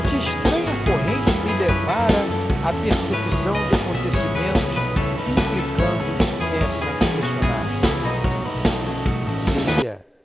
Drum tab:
HH |x-o-x-o-x-o-x-o-|x-o-x-o-x-o-x-o-|x-o-x-o-x-o-x-o-|x-o-x-o-x-o-x-o-|
SD |----o-------o---|----o-------o---|----o-------o---|----o-------o---|
BD |o---o---o---o---|o---o---o---o---|o---o---o---o---|o---o---o---o---|

HH |x-o-x-o-x-o-x-o-|x-o-x-o-x-o-----|
SD |----o-------o---|----o-------oooo|
BD |o---o---o---o---|o---o---o---o---|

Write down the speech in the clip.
que estranha corrente me levara à percepção de acontecimentos implicando essa personagem. Seria